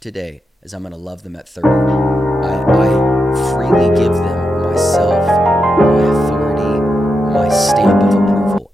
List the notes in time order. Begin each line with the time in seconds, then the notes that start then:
1.63 C2 C3 D4 D#4 A#4 C5
2.66 C2 C3 D#4 G4 A#4 C5
2.73 E4
3.69 F1 F2 F4 G4 G#4
3.74 D#5
4.76 A#4 D#5
4.93 C5 F5
5.11 D5 G5
5.28 D#5 G#5
5.46 F5 A#5
5.63 G5 C6
5.77 D2 D3 F4 G#4 C5
5.82 D5
7.34 C5 F5
7.51 D5 G5
7.69 D5 G#5
7.83 G1 G2 G3 G#3 B4
7.88 F5